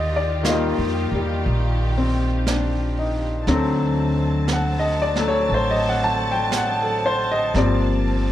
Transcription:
Already playing: D#2 D#3 F4 G4 D5 D#5
0.16 D5
0.43 D#3 G3 F4, brush sweep, snare, hi-hat pedal
0.48 A#3 D#5
0.78 F2
1.12 E2 G3
1.46 A#1, brush sweep
1.98 C4
2.47 D4, brush sweep, snare, hi-hat pedal
2.98 D#4
3.47 D2 D3 F#3 A3 C4 A5, brush sweep, snare
4.48 brush sweep, snare, hi-hat pedal
4.53 F#5
4.79 D#5
5.02 D5
5.16 F#3 A3, snare
5.28 C#5
5.49 A1, brush sweep
5.54 C5
5.71 D#5
5.89 F#5
6.04 A5
6.32 G5
6.52 brush sweep, snare, hi-hat pedal
6.57 F#5
6.81 A4
7.06 C5
7.31 D#5
7.54 G1 F3 G3 A#3 C4 D5, brush sweep, snare

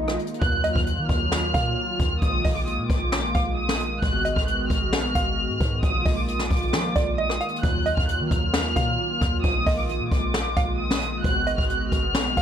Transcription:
Already playing: A#1 D#3 G#3 A#3 F4, swell
0.08 cross-stick
0.19 closed hi-hat
0.27 closed hi-hat
0.34 closed hi-hat
0.42 D#2 D#3 F#3 A#3 F4 F#6, kick, closed hi-hat
0.64 D#5, closed hi-hat
0.75 D#2 F6, kick
0.86 F#6, closed hi-hat
0.98 D#3
1.09 D#2 F6, kick, closed hi-hat
1.32 snare, closed hi-hat
1.54 A#2 F5, kick, closed hi-hat
1.99 D#2, kick, closed hi-hat
2.22 A#1 G#3 A#3 D#6, kick, closed hi-hat
2.45 A#1 D#5, kick, open hi-hat
2.56 D6
2.67 D#6, closed hi-hat
2.78 A#2
2.90 A#1 D6, kick, closed hi-hat
3.12 snare, closed hi-hat
3.35 A#1 F5, kick, closed hi-hat
3.57 D#6
3.69 snare
3.80 closed hi-hat
4.02 G#1 D#3 B3 F#4 F#6, kick, closed hi-hat
4.25 D#5, closed hi-hat
4.36 G#1 F6, kick
4.48 F#6, closed hi-hat
4.70 G#1 F6, kick, closed hi-hat
4.93 A#1, snare, closed hi-hat
5.15 G#1 F5, kick, closed hi-hat
5.49 G#2
5.60 G#2, kick, closed hi-hat
5.83 A#1 A#3 F4 D#6, kick, closed hi-hat
6.05 A#1 D#5, kick, open hi-hat
6.17 D6
6.28 D#6, closed hi-hat
6.39 snare
6.51 A#1 D6, kick, closed hi-hat
6.56 closed hi-hat
6.62 closed hi-hat
6.68 closed hi-hat
6.73 F3, snare, closed hi-hat
6.96 A#1 D5, kick, closed hi-hat
7.18 D#5 D#6
7.30 cross-stick
7.41 F5, closed hi-hat
7.48 closed hi-hat
7.56 closed hi-hat
7.63 D#2 F#3 F4 F#6, kick, closed hi-hat
7.86 D#5, closed hi-hat
7.97 D#2 F6, kick
8.08 F#6, closed hi-hat
8.20 D#3
8.31 D#2 F6, kick, closed hi-hat
8.54 snare, closed hi-hat
8.76 A#2 F5, kick, closed hi-hat
9.21 D#2, kick, cross-stick, closed hi-hat
9.44 A#1 G#3 D#6, kick, closed hi-hat
9.66 A#1 D#5, kick, open hi-hat
9.78 D6
9.89 D#6, closed hi-hat
10.00 A#2
10.12 A#1 D6, kick, closed hi-hat
10.34 snare, closed hi-hat
10.57 A#1 F5, kick, closed hi-hat
10.79 D#6
10.91 snare
11.02 closed hi-hat
11.24 G#1 B3 F#4 F#6, kick, closed hi-hat
11.47 D#5, closed hi-hat
11.58 G#1 F6, kick
11.69 F#6, closed hi-hat
11.91 G#1 F6, kick, closed hi-hat
12.15 A#1, snare, closed hi-hat
12.37 G#1 F5, kick, closed hi-hat

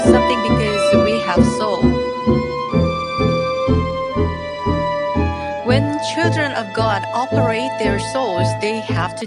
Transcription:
0.04 D2 B3 F4 D5 B5
0.49 D2 B3 F4
0.70 E6
0.92 D2 B3 F4 D6
1.37 D2 B3 F4 B4 B5
1.82 D2 B3 F4
2.27 D2 B3 F4 C6
2.73 E1 E2 C4 A4 C5 D6
3.20 E1 E2 C4 A4
3.67 E1 E2 C4 A4 C6
4.16 E1 E2 D4 G#4 D5 B5
4.66 E1 E2 D4 G#4
5.16 E1 E2 D4 G#4 G#5
5.68 A1 A2 C4 A4 E5 A5
6.23 A1 A2 C4 A4
6.78 A1 A2 C4 A4
7.31 A1 A2 C4 A4
7.84 A1 A2 C4 A4
8.37 A1 A2 C4 A4
8.88 A1 A2 C4 A4

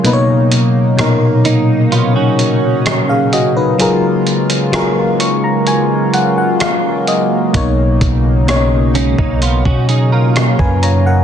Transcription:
Already playing: F#3
0.03 B2 C#3 A#3 D#4 B4, closed hi-hat
0.13 C#5
0.52 closed hi-hat
0.97 A#2 B2 D#4 A#4, cross-stick, closed hi-hat
1.45 A#3 D#4, closed hi-hat
1.90 B3 C#4 F4, closed hi-hat
2.16 C#4 F#4
2.39 closed hi-hat
2.86 cross-stick, closed hi-hat
3.09 G#4 F5
3.33 F#4 D#5, closed hi-hat
3.57 D#4 B4
3.78 F#3 G#3 A#3 F4 G#4 A#4, closed hi-hat
4.27 closed hi-hat
4.50 closed hi-hat
4.72 F#3 F4 G#4 A#4, cross-stick, closed hi-hat
5.20 C#6, closed hi-hat
5.44 A#5
5.67 F4 G#5, closed hi-hat
6.14 F#5, closed hi-hat
6.38 F#5
6.60 F5, cross-stick, closed hi-hat
7.07 D#5, closed hi-hat
7.53 B1 B2 A#3 D#4 C#5, kick, closed hi-hat
8.01 B1, kick, closed hi-hat
8.47 B2 A#3 C#4 C#5, cross-stick, closed hi-hat
8.56 D#4
8.95 G#3 C#4, closed hi-hat
9.19 B1 A#3 D#4, kick
9.42 B3 C#4 F4, closed hi-hat
9.65 B2 C#4 F#4, kick
9.89 D#4 G#4, closed hi-hat
10.12 F4 A#4
10.36 cross-stick, closed hi-hat
10.59 F#2 B4 G#5, kick
10.83 C#5 A#5, closed hi-hat
11.06 A#4 F#5

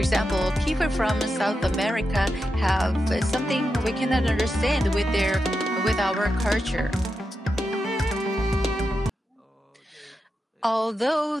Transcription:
Already playing: A1 G3 A3 C4
0.03 kick, closed hi-hat
0.15 G3 D4, snare, closed hi-hat
0.30 A1 E4, closed hi-hat, percussion blips
0.32 closed hi-hat
0.37 closed hi-hat
0.41 F1 A3, closed hi-hat
0.46 closed hi-hat
0.50 closed hi-hat
0.56 G3, kick, closed hi-hat
0.68 F3 C4 E4 A4, closed hi-hat
0.83 A3
0.94 F4, cabasa
1.09 C4, kick, closed hi-hat, percussion blips
1.21 A3, snare, closed hi-hat
1.36 percussion blips
1.47 A3
1.62 F1 F4, kick, closed hi-hat, percussion blips
1.68 closed hi-hat
1.74 C4, closed hi-hat
1.82 closed hi-hat
1.89 A3, percussion blips
2.01 F1
2.15 A3, kick, closed hi-hat
2.27 F4, snare, closed hi-hat
2.42 F1 C4, closed hi-hat, percussion blips
2.54 D2 A3
2.69 kick, closed hi-hat, percussion blips
2.76 D3 G3 A3, closed hi-hat, percussion blips
2.80 A3 G4
2.85 percussion blips
2.95 D4
3.07 A3, cabasa
3.22 G3, kick, closed hi-hat, percussion blips
3.29 snare, closed hi-hat
3.33 D4, closed hi-hat
3.38 closed hi-hat
3.48 G3, percussion blips
3.60 D4
3.75 D2 A3 B3, kick, closed hi-hat, percussion blips
3.81 cabasa
3.86 G3 C4, closed hi-hat, percussion blips
4.13 D2 G3
4.28 D4, kick, closed hi-hat
4.40 A3 D4, snare, closed hi-hat
4.54 D2 G3, closed hi-hat, percussion blips
4.62 B1, percussion blips
4.71 percussion blips
4.81 G3 E4, kick, closed hi-hat
4.92 A#3 B3 D#4, closed hi-hat
5.07 A#3
5.19 F#3, cabasa
5.24 cabasa
5.28 cabasa
5.34 kick, closed hi-hat, cabasa, percussion blips
5.37 cabasa
5.42 F#3 F#4, snare, closed hi-hat, cabasa
5.53 snare
5.61 D#4, snare, closed hi-hat, percussion blips
5.66 snare
5.72 A#3
5.87 B1 F#3, kick, closed hi-hat, cabasa, percussion blips
5.93 closed hi-hat
6.14 F#3, percussion blips
6.17 percussion blips
6.21 B1 F#3, percussion blips
6.25 percussion blips
6.30 percussion blips
6.34 percussion blips
6.40 A#3, closed hi-hat
6.42 closed hi-hat
6.46 closed hi-hat
6.48 closed hi-hat
6.50 A#3, snare, closed hi-hat
6.52 closed hi-hat
6.67 F#1, closed hi-hat, percussion blips
6.78 F#1 B3
6.93 D#2 F#3, kick, closed hi-hat, percussion blips
6.96 closed hi-hat
6.99 closed hi-hat
7.02 A3 C4 G4 B5, closed hi-hat
7.05 closed hi-hat
7.09 closed hi-hat
7.13 closed hi-hat
7.16 G3, closed hi-hat
7.32 cabasa
7.46 G3, kick, percussion blips
7.58 G3 G4, snare, closed hi-hat
7.73 A3, percussion blips
7.85 G3 A4
8.00 A1, kick, closed hi-hat, cabasa, percussion blips
8.02 closed hi-hat
8.07 G3 G4, closed hi-hat
8.11 closed hi-hat, percussion blips
8.16 closed hi-hat
8.20 closed hi-hat
8.26 G3
8.38 A1 A3
8.53 G3, kick, closed hi-hat
8.65 snare, closed hi-hat
8.79 A1 G3, closed hi-hat, percussion blips
8.91 F1 G3
9.06 A3, kick, closed hi-hat

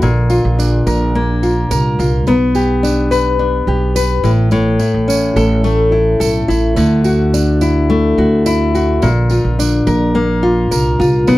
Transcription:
Already playing: D3 D4
0.02 A#1 A#2, tambourine
0.30 F4, tambourine
0.45 A#1
0.59 D4, tambourine
0.87 A#1 A#4, tambourine
1.15 A#3
1.43 F4, tambourine
1.71 C2 A#4, tambourine
1.99 C2 F4, tambourine
2.27 B1 B3, tambourine
2.55 G4, tambourine
2.83 D4, tambourine
3.11 B4, tambourine
3.39 D4
3.67 B1 G4
3.96 B4, tambourine
4.23 A1 A2, tambourine
4.51 A2, tambourine
4.79 E4, tambourine
4.94 A1
5.08 C#4, tambourine
5.36 A1 A4, tambourine
5.64 A3, tambourine
5.92 E4
6.20 B1 A4, tambourine
6.48 A1 E4, tambourine
6.76 D2 D3, tambourine
7.04 F#4, tambourine
7.34 D4, tambourine
7.61 E4, tambourine
7.90 A3
8.18 D2 F#4
8.46 E4, tambourine
8.75 F#4, tambourine
9.02 A#1 A#2, tambourine
9.30 F4, tambourine
9.44 A#1
9.59 D4, tambourine
9.87 A#1 A#4, tambourine
10.15 A#3
10.43 F4
10.71 C2 A#4, tambourine
10.99 C2 F4, tambourine
11.27 B1 B3, tambourine

